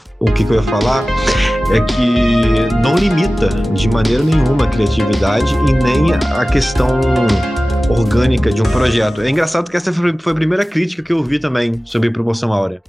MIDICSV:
0, 0, Header, 1, 7, 480
1, 0, Start_track
1, 0, Tempo, 540541
1, 237, Time_signature, 4, 2, 24, 8
1, 9885, End_track
2, 0, Start_track
2, 0, Title_t, "Analog synth lead"
2, 0, Program_c, 0, 81
2, 957, Note_on_c, 0, 72, 97
2, 1556, Note_on_c, 0, 75, 96
2, 1569, Note_off_c, 0, 72, 0
2, 1910, Note_off_c, 0, 75, 0
2, 1916, Note_on_c, 0, 75, 101
2, 2396, Note_on_c, 0, 77, 106
2, 2409, Note_off_c, 0, 75, 0
2, 2876, Note_off_c, 0, 77, 0
2, 4798, Note_on_c, 0, 72, 101
2, 5397, Note_on_c, 0, 75, 94
2, 5411, Note_off_c, 0, 72, 0
2, 5517, Note_on_c, 0, 77, 107
2, 5530, Note_off_c, 0, 75, 0
2, 5873, Note_off_c, 0, 77, 0
2, 5878, Note_on_c, 0, 79, 97
2, 5932, Note_off_c, 0, 79, 0
2, 5998, Note_on_c, 0, 77, 114
2, 7402, Note_off_c, 0, 77, 0
2, 7677, Note_on_c, 0, 75, 87
2, 7900, Note_off_c, 0, 75, 0
2, 9885, End_track
3, 0, Start_track
3, 0, Title_t, "Analog polysynth"
3, 0, Program_c, 1, 90
3, 238, Note_on_c, 1, 63, 88
3, 238, Note_on_c, 1, 65, 82
3, 238, Note_on_c, 1, 68, 97
3, 520, Note_off_c, 1, 63, 0
3, 520, Note_off_c, 1, 65, 0
3, 520, Note_off_c, 1, 68, 0
3, 598, Note_on_c, 1, 63, 86
3, 598, Note_on_c, 1, 65, 83
3, 598, Note_on_c, 1, 68, 99
3, 786, Note_off_c, 1, 63, 0
3, 786, Note_off_c, 1, 65, 0
3, 786, Note_off_c, 1, 68, 0
3, 837, Note_on_c, 1, 65, 67
3, 837, Note_on_c, 1, 68, 81
3, 838, Note_on_c, 1, 63, 76
3, 1591, Note_off_c, 1, 65, 0
3, 1591, Note_off_c, 1, 68, 0
3, 1592, Note_off_c, 1, 63, 0
3, 2157, Note_on_c, 1, 68, 83
3, 2158, Note_on_c, 1, 63, 76
3, 2158, Note_on_c, 1, 65, 69
3, 2440, Note_off_c, 1, 63, 0
3, 2440, Note_off_c, 1, 65, 0
3, 2440, Note_off_c, 1, 68, 0
3, 2518, Note_on_c, 1, 63, 74
3, 2518, Note_on_c, 1, 65, 67
3, 2518, Note_on_c, 1, 68, 83
3, 2706, Note_off_c, 1, 63, 0
3, 2706, Note_off_c, 1, 65, 0
3, 2706, Note_off_c, 1, 68, 0
3, 2758, Note_on_c, 1, 63, 73
3, 2758, Note_on_c, 1, 65, 69
3, 2758, Note_on_c, 1, 68, 84
3, 3512, Note_off_c, 1, 63, 0
3, 3512, Note_off_c, 1, 65, 0
3, 3512, Note_off_c, 1, 68, 0
3, 3837, Note_on_c, 1, 63, 90
3, 3837, Note_on_c, 1, 65, 83
3, 3838, Note_on_c, 1, 68, 100
3, 4026, Note_off_c, 1, 63, 0
3, 4026, Note_off_c, 1, 65, 0
3, 4026, Note_off_c, 1, 68, 0
3, 4078, Note_on_c, 1, 61, 90
3, 4078, Note_on_c, 1, 65, 83
3, 4078, Note_on_c, 1, 72, 102
3, 4360, Note_off_c, 1, 61, 0
3, 4360, Note_off_c, 1, 65, 0
3, 4360, Note_off_c, 1, 72, 0
3, 4437, Note_on_c, 1, 65, 80
3, 4437, Note_on_c, 1, 72, 97
3, 4438, Note_on_c, 1, 61, 88
3, 4626, Note_off_c, 1, 61, 0
3, 4626, Note_off_c, 1, 65, 0
3, 4626, Note_off_c, 1, 72, 0
3, 4678, Note_on_c, 1, 61, 75
3, 4678, Note_on_c, 1, 65, 71
3, 4678, Note_on_c, 1, 72, 86
3, 5432, Note_off_c, 1, 61, 0
3, 5432, Note_off_c, 1, 65, 0
3, 5432, Note_off_c, 1, 72, 0
3, 5997, Note_on_c, 1, 65, 69
3, 5997, Note_on_c, 1, 72, 86
3, 5998, Note_on_c, 1, 61, 77
3, 6280, Note_off_c, 1, 61, 0
3, 6280, Note_off_c, 1, 65, 0
3, 6280, Note_off_c, 1, 72, 0
3, 6357, Note_on_c, 1, 61, 75
3, 6357, Note_on_c, 1, 65, 70
3, 6357, Note_on_c, 1, 72, 86
3, 6546, Note_off_c, 1, 61, 0
3, 6546, Note_off_c, 1, 65, 0
3, 6546, Note_off_c, 1, 72, 0
3, 6596, Note_on_c, 1, 61, 89
3, 6596, Note_on_c, 1, 65, 84
3, 6596, Note_on_c, 1, 72, 101
3, 7351, Note_off_c, 1, 61, 0
3, 7351, Note_off_c, 1, 65, 0
3, 7351, Note_off_c, 1, 72, 0
3, 7677, Note_on_c, 1, 65, 83
3, 7677, Note_on_c, 1, 67, 78
3, 7677, Note_on_c, 1, 73, 94
3, 7900, Note_off_c, 1, 65, 0
3, 7900, Note_off_c, 1, 67, 0
3, 7900, Note_off_c, 1, 73, 0
3, 9885, End_track
4, 0, Start_track
4, 0, Title_t, "Synth pluck"
4, 0, Program_c, 2, 84
4, 237, Note_on_c, 2, 56, 94
4, 350, Note_off_c, 2, 56, 0
4, 357, Note_on_c, 2, 60, 74
4, 470, Note_off_c, 2, 60, 0
4, 477, Note_on_c, 2, 56, 77
4, 590, Note_off_c, 2, 56, 0
4, 597, Note_on_c, 2, 63, 78
4, 710, Note_off_c, 2, 63, 0
4, 718, Note_on_c, 2, 56, 82
4, 831, Note_off_c, 2, 56, 0
4, 838, Note_on_c, 2, 65, 79
4, 950, Note_off_c, 2, 65, 0
4, 957, Note_on_c, 2, 56, 78
4, 1070, Note_off_c, 2, 56, 0
4, 1077, Note_on_c, 2, 68, 83
4, 1190, Note_off_c, 2, 68, 0
4, 1198, Note_on_c, 2, 56, 91
4, 1311, Note_off_c, 2, 56, 0
4, 1318, Note_on_c, 2, 60, 72
4, 1430, Note_off_c, 2, 60, 0
4, 1438, Note_on_c, 2, 56, 77
4, 1550, Note_off_c, 2, 56, 0
4, 1558, Note_on_c, 2, 63, 74
4, 1670, Note_off_c, 2, 63, 0
4, 1677, Note_on_c, 2, 56, 84
4, 1790, Note_off_c, 2, 56, 0
4, 1798, Note_on_c, 2, 65, 78
4, 1910, Note_off_c, 2, 65, 0
4, 1918, Note_on_c, 2, 56, 78
4, 2031, Note_off_c, 2, 56, 0
4, 2038, Note_on_c, 2, 68, 82
4, 2150, Note_off_c, 2, 68, 0
4, 2157, Note_on_c, 2, 56, 90
4, 2270, Note_off_c, 2, 56, 0
4, 2277, Note_on_c, 2, 60, 76
4, 2390, Note_off_c, 2, 60, 0
4, 2397, Note_on_c, 2, 56, 80
4, 2510, Note_off_c, 2, 56, 0
4, 2517, Note_on_c, 2, 63, 77
4, 2630, Note_off_c, 2, 63, 0
4, 2638, Note_on_c, 2, 56, 81
4, 2750, Note_off_c, 2, 56, 0
4, 2757, Note_on_c, 2, 65, 80
4, 2870, Note_off_c, 2, 65, 0
4, 2878, Note_on_c, 2, 56, 76
4, 2990, Note_off_c, 2, 56, 0
4, 2998, Note_on_c, 2, 68, 83
4, 3110, Note_off_c, 2, 68, 0
4, 3117, Note_on_c, 2, 56, 93
4, 3230, Note_off_c, 2, 56, 0
4, 3237, Note_on_c, 2, 60, 76
4, 3350, Note_off_c, 2, 60, 0
4, 3358, Note_on_c, 2, 56, 77
4, 3470, Note_off_c, 2, 56, 0
4, 3477, Note_on_c, 2, 63, 75
4, 3590, Note_off_c, 2, 63, 0
4, 3597, Note_on_c, 2, 56, 85
4, 3710, Note_off_c, 2, 56, 0
4, 3717, Note_on_c, 2, 65, 80
4, 3830, Note_off_c, 2, 65, 0
4, 3837, Note_on_c, 2, 56, 76
4, 3950, Note_off_c, 2, 56, 0
4, 3957, Note_on_c, 2, 68, 84
4, 4070, Note_off_c, 2, 68, 0
4, 4077, Note_on_c, 2, 56, 90
4, 4190, Note_off_c, 2, 56, 0
4, 4197, Note_on_c, 2, 60, 78
4, 4310, Note_off_c, 2, 60, 0
4, 4317, Note_on_c, 2, 56, 76
4, 4430, Note_off_c, 2, 56, 0
4, 4437, Note_on_c, 2, 61, 76
4, 4550, Note_off_c, 2, 61, 0
4, 4558, Note_on_c, 2, 56, 80
4, 4670, Note_off_c, 2, 56, 0
4, 4677, Note_on_c, 2, 65, 81
4, 4790, Note_off_c, 2, 65, 0
4, 4798, Note_on_c, 2, 56, 80
4, 4910, Note_off_c, 2, 56, 0
4, 4917, Note_on_c, 2, 68, 83
4, 5030, Note_off_c, 2, 68, 0
4, 5037, Note_on_c, 2, 56, 92
4, 5150, Note_off_c, 2, 56, 0
4, 5158, Note_on_c, 2, 60, 78
4, 5271, Note_off_c, 2, 60, 0
4, 5278, Note_on_c, 2, 56, 83
4, 5391, Note_off_c, 2, 56, 0
4, 5398, Note_on_c, 2, 61, 75
4, 5510, Note_off_c, 2, 61, 0
4, 5517, Note_on_c, 2, 56, 84
4, 5630, Note_off_c, 2, 56, 0
4, 5638, Note_on_c, 2, 65, 79
4, 5750, Note_off_c, 2, 65, 0
4, 5757, Note_on_c, 2, 56, 76
4, 5870, Note_off_c, 2, 56, 0
4, 5877, Note_on_c, 2, 68, 83
4, 5990, Note_off_c, 2, 68, 0
4, 5998, Note_on_c, 2, 56, 91
4, 6110, Note_off_c, 2, 56, 0
4, 6118, Note_on_c, 2, 60, 77
4, 6230, Note_off_c, 2, 60, 0
4, 6237, Note_on_c, 2, 56, 76
4, 6350, Note_off_c, 2, 56, 0
4, 6358, Note_on_c, 2, 61, 77
4, 6470, Note_off_c, 2, 61, 0
4, 6477, Note_on_c, 2, 56, 81
4, 6590, Note_off_c, 2, 56, 0
4, 6598, Note_on_c, 2, 65, 80
4, 6710, Note_off_c, 2, 65, 0
4, 6717, Note_on_c, 2, 56, 78
4, 6830, Note_off_c, 2, 56, 0
4, 6837, Note_on_c, 2, 68, 83
4, 6950, Note_off_c, 2, 68, 0
4, 6957, Note_on_c, 2, 56, 91
4, 7070, Note_off_c, 2, 56, 0
4, 7077, Note_on_c, 2, 60, 73
4, 7190, Note_off_c, 2, 60, 0
4, 7197, Note_on_c, 2, 56, 80
4, 7310, Note_off_c, 2, 56, 0
4, 7317, Note_on_c, 2, 61, 76
4, 7430, Note_off_c, 2, 61, 0
4, 7437, Note_on_c, 2, 56, 85
4, 7550, Note_off_c, 2, 56, 0
4, 7556, Note_on_c, 2, 65, 79
4, 7666, Note_off_c, 2, 65, 0
4, 7676, Note_on_c, 2, 61, 78
4, 7676, Note_on_c, 2, 63, 80
4, 7676, Note_on_c, 2, 65, 95
4, 7677, Note_on_c, 2, 55, 84
4, 7900, Note_off_c, 2, 55, 0
4, 7900, Note_off_c, 2, 61, 0
4, 7900, Note_off_c, 2, 63, 0
4, 7900, Note_off_c, 2, 65, 0
4, 9885, End_track
5, 0, Start_track
5, 0, Title_t, "Analog synth pad"
5, 0, Program_c, 3, 89
5, 237, Note_on_c, 3, 51, 74
5, 237, Note_on_c, 3, 56, 69
5, 237, Note_on_c, 3, 60, 70
5, 237, Note_on_c, 3, 65, 84
5, 2138, Note_off_c, 3, 60, 0
5, 2157, Note_on_c, 3, 58, 68
5, 4042, Note_off_c, 3, 51, 0
5, 4058, Note_off_c, 3, 58, 0
5, 4078, Note_on_c, 3, 49, 76
5, 4078, Note_on_c, 3, 72, 71
5, 7642, Note_off_c, 3, 49, 0
5, 7642, Note_off_c, 3, 56, 0
5, 7642, Note_off_c, 3, 65, 0
5, 7642, Note_off_c, 3, 72, 0
5, 7677, Note_on_c, 3, 49, 72
5, 7677, Note_on_c, 3, 55, 66
5, 7677, Note_on_c, 3, 63, 67
5, 7677, Note_on_c, 3, 65, 81
5, 7900, Note_off_c, 3, 49, 0
5, 7900, Note_off_c, 3, 55, 0
5, 7900, Note_off_c, 3, 63, 0
5, 7900, Note_off_c, 3, 65, 0
5, 9885, End_track
6, 0, Start_track
6, 0, Title_t, "Analog synth bass"
6, 0, Program_c, 4, 38
6, 237, Note_on_c, 4, 29, 100
6, 339, Note_off_c, 4, 29, 0
6, 477, Note_on_c, 4, 29, 97
6, 579, Note_off_c, 4, 29, 0
6, 718, Note_on_c, 4, 29, 102
6, 819, Note_off_c, 4, 29, 0
6, 958, Note_on_c, 4, 29, 97
6, 1060, Note_off_c, 4, 29, 0
6, 1078, Note_on_c, 4, 29, 100
6, 1180, Note_off_c, 4, 29, 0
6, 1195, Note_on_c, 4, 29, 98
6, 1298, Note_off_c, 4, 29, 0
6, 1438, Note_on_c, 4, 29, 106
6, 1540, Note_off_c, 4, 29, 0
6, 1558, Note_on_c, 4, 29, 96
6, 1660, Note_off_c, 4, 29, 0
6, 1677, Note_on_c, 4, 29, 99
6, 1779, Note_off_c, 4, 29, 0
6, 1919, Note_on_c, 4, 31, 95
6, 2020, Note_off_c, 4, 31, 0
6, 2157, Note_on_c, 4, 29, 94
6, 2259, Note_off_c, 4, 29, 0
6, 2398, Note_on_c, 4, 29, 98
6, 2500, Note_off_c, 4, 29, 0
6, 2637, Note_on_c, 4, 29, 102
6, 2739, Note_off_c, 4, 29, 0
6, 2878, Note_on_c, 4, 29, 94
6, 2980, Note_off_c, 4, 29, 0
6, 2997, Note_on_c, 4, 29, 99
6, 3099, Note_off_c, 4, 29, 0
6, 3117, Note_on_c, 4, 29, 96
6, 3219, Note_off_c, 4, 29, 0
6, 3357, Note_on_c, 4, 29, 99
6, 3459, Note_off_c, 4, 29, 0
6, 3477, Note_on_c, 4, 29, 91
6, 3579, Note_off_c, 4, 29, 0
6, 3597, Note_on_c, 4, 29, 96
6, 3699, Note_off_c, 4, 29, 0
6, 3839, Note_on_c, 4, 29, 91
6, 3940, Note_off_c, 4, 29, 0
6, 4077, Note_on_c, 4, 37, 104
6, 4179, Note_off_c, 4, 37, 0
6, 4316, Note_on_c, 4, 37, 98
6, 4419, Note_off_c, 4, 37, 0
6, 4557, Note_on_c, 4, 37, 102
6, 4659, Note_off_c, 4, 37, 0
6, 4797, Note_on_c, 4, 37, 95
6, 4899, Note_off_c, 4, 37, 0
6, 4917, Note_on_c, 4, 37, 98
6, 5019, Note_off_c, 4, 37, 0
6, 5035, Note_on_c, 4, 37, 100
6, 5138, Note_off_c, 4, 37, 0
6, 5277, Note_on_c, 4, 37, 104
6, 5379, Note_off_c, 4, 37, 0
6, 5397, Note_on_c, 4, 37, 88
6, 5499, Note_off_c, 4, 37, 0
6, 5517, Note_on_c, 4, 37, 98
6, 5619, Note_off_c, 4, 37, 0
6, 5758, Note_on_c, 4, 36, 88
6, 5860, Note_off_c, 4, 36, 0
6, 5997, Note_on_c, 4, 37, 106
6, 6099, Note_off_c, 4, 37, 0
6, 6237, Note_on_c, 4, 37, 93
6, 6339, Note_off_c, 4, 37, 0
6, 6478, Note_on_c, 4, 37, 102
6, 6580, Note_off_c, 4, 37, 0
6, 6718, Note_on_c, 4, 37, 104
6, 6819, Note_off_c, 4, 37, 0
6, 6837, Note_on_c, 4, 37, 103
6, 6939, Note_off_c, 4, 37, 0
6, 6955, Note_on_c, 4, 37, 105
6, 7058, Note_off_c, 4, 37, 0
6, 7197, Note_on_c, 4, 37, 104
6, 7299, Note_off_c, 4, 37, 0
6, 7317, Note_on_c, 4, 37, 102
6, 7419, Note_off_c, 4, 37, 0
6, 7437, Note_on_c, 4, 37, 105
6, 7539, Note_off_c, 4, 37, 0
6, 7677, Note_on_c, 4, 39, 101
6, 7900, Note_off_c, 4, 39, 0
6, 9885, End_track
7, 0, Start_track
7, 0, Title_t, "Drums"
7, 237, Note_on_c, 9, 36, 118
7, 326, Note_off_c, 9, 36, 0
7, 718, Note_on_c, 9, 38, 117
7, 807, Note_off_c, 9, 38, 0
7, 1195, Note_on_c, 9, 36, 91
7, 1284, Note_off_c, 9, 36, 0
7, 1677, Note_on_c, 9, 38, 109
7, 1766, Note_off_c, 9, 38, 0
7, 1919, Note_on_c, 9, 36, 99
7, 2007, Note_off_c, 9, 36, 0
7, 2157, Note_on_c, 9, 36, 113
7, 2158, Note_on_c, 9, 42, 59
7, 2246, Note_off_c, 9, 36, 0
7, 2246, Note_off_c, 9, 42, 0
7, 2278, Note_on_c, 9, 42, 55
7, 2366, Note_off_c, 9, 42, 0
7, 2399, Note_on_c, 9, 42, 74
7, 2488, Note_off_c, 9, 42, 0
7, 2518, Note_on_c, 9, 42, 49
7, 2607, Note_off_c, 9, 42, 0
7, 2636, Note_on_c, 9, 42, 76
7, 2639, Note_on_c, 9, 38, 114
7, 2724, Note_off_c, 9, 42, 0
7, 2727, Note_off_c, 9, 38, 0
7, 2758, Note_on_c, 9, 42, 57
7, 2847, Note_off_c, 9, 42, 0
7, 2878, Note_on_c, 9, 42, 74
7, 2967, Note_off_c, 9, 42, 0
7, 2997, Note_on_c, 9, 42, 58
7, 3085, Note_off_c, 9, 42, 0
7, 3116, Note_on_c, 9, 42, 68
7, 3205, Note_off_c, 9, 42, 0
7, 3236, Note_on_c, 9, 42, 53
7, 3325, Note_off_c, 9, 42, 0
7, 3359, Note_on_c, 9, 42, 74
7, 3448, Note_off_c, 9, 42, 0
7, 3477, Note_on_c, 9, 42, 47
7, 3566, Note_off_c, 9, 42, 0
7, 3596, Note_on_c, 9, 42, 72
7, 3597, Note_on_c, 9, 38, 110
7, 3685, Note_off_c, 9, 42, 0
7, 3686, Note_off_c, 9, 38, 0
7, 3720, Note_on_c, 9, 42, 55
7, 3809, Note_off_c, 9, 42, 0
7, 3838, Note_on_c, 9, 42, 69
7, 3839, Note_on_c, 9, 36, 97
7, 3926, Note_off_c, 9, 42, 0
7, 3928, Note_off_c, 9, 36, 0
7, 3958, Note_on_c, 9, 42, 57
7, 4047, Note_off_c, 9, 42, 0
7, 4077, Note_on_c, 9, 36, 119
7, 4078, Note_on_c, 9, 42, 62
7, 4166, Note_off_c, 9, 36, 0
7, 4167, Note_off_c, 9, 42, 0
7, 4198, Note_on_c, 9, 42, 54
7, 4287, Note_off_c, 9, 42, 0
7, 4319, Note_on_c, 9, 42, 74
7, 4408, Note_off_c, 9, 42, 0
7, 4439, Note_on_c, 9, 42, 50
7, 4527, Note_off_c, 9, 42, 0
7, 4556, Note_on_c, 9, 42, 74
7, 4559, Note_on_c, 9, 38, 118
7, 4645, Note_off_c, 9, 42, 0
7, 4648, Note_off_c, 9, 38, 0
7, 4678, Note_on_c, 9, 42, 58
7, 4767, Note_off_c, 9, 42, 0
7, 4798, Note_on_c, 9, 42, 78
7, 4887, Note_off_c, 9, 42, 0
7, 4917, Note_on_c, 9, 42, 56
7, 5006, Note_off_c, 9, 42, 0
7, 5035, Note_on_c, 9, 36, 98
7, 5037, Note_on_c, 9, 42, 73
7, 5124, Note_off_c, 9, 36, 0
7, 5126, Note_off_c, 9, 42, 0
7, 5157, Note_on_c, 9, 42, 54
7, 5246, Note_off_c, 9, 42, 0
7, 5280, Note_on_c, 9, 42, 78
7, 5369, Note_off_c, 9, 42, 0
7, 5398, Note_on_c, 9, 42, 48
7, 5486, Note_off_c, 9, 42, 0
7, 5516, Note_on_c, 9, 42, 72
7, 5517, Note_on_c, 9, 38, 114
7, 5605, Note_off_c, 9, 42, 0
7, 5606, Note_off_c, 9, 38, 0
7, 5640, Note_on_c, 9, 42, 57
7, 5729, Note_off_c, 9, 42, 0
7, 5757, Note_on_c, 9, 42, 68
7, 5759, Note_on_c, 9, 36, 100
7, 5846, Note_off_c, 9, 42, 0
7, 5847, Note_off_c, 9, 36, 0
7, 5878, Note_on_c, 9, 42, 58
7, 5966, Note_off_c, 9, 42, 0
7, 5997, Note_on_c, 9, 36, 118
7, 5997, Note_on_c, 9, 42, 62
7, 6086, Note_off_c, 9, 36, 0
7, 6086, Note_off_c, 9, 42, 0
7, 6117, Note_on_c, 9, 42, 55
7, 6206, Note_off_c, 9, 42, 0
7, 6238, Note_on_c, 9, 42, 74
7, 6327, Note_off_c, 9, 42, 0
7, 6358, Note_on_c, 9, 42, 49
7, 6446, Note_off_c, 9, 42, 0
7, 6475, Note_on_c, 9, 42, 78
7, 6478, Note_on_c, 9, 38, 116
7, 6478, Note_on_c, 9, 39, 96
7, 6564, Note_off_c, 9, 42, 0
7, 6567, Note_off_c, 9, 38, 0
7, 6567, Note_off_c, 9, 39, 0
7, 6598, Note_on_c, 9, 42, 58
7, 6686, Note_off_c, 9, 42, 0
7, 6718, Note_on_c, 9, 42, 77
7, 6806, Note_off_c, 9, 42, 0
7, 6837, Note_on_c, 9, 42, 58
7, 6926, Note_off_c, 9, 42, 0
7, 6955, Note_on_c, 9, 36, 96
7, 6957, Note_on_c, 9, 42, 73
7, 7044, Note_off_c, 9, 36, 0
7, 7045, Note_off_c, 9, 42, 0
7, 7077, Note_on_c, 9, 42, 52
7, 7165, Note_off_c, 9, 42, 0
7, 7200, Note_on_c, 9, 42, 74
7, 7289, Note_off_c, 9, 42, 0
7, 7318, Note_on_c, 9, 42, 48
7, 7407, Note_off_c, 9, 42, 0
7, 7436, Note_on_c, 9, 42, 75
7, 7437, Note_on_c, 9, 48, 60
7, 7525, Note_off_c, 9, 42, 0
7, 7526, Note_off_c, 9, 48, 0
7, 7560, Note_on_c, 9, 42, 56
7, 7649, Note_off_c, 9, 42, 0
7, 7677, Note_on_c, 9, 36, 108
7, 7678, Note_on_c, 9, 49, 92
7, 7766, Note_off_c, 9, 36, 0
7, 7766, Note_off_c, 9, 49, 0
7, 9885, End_track
0, 0, End_of_file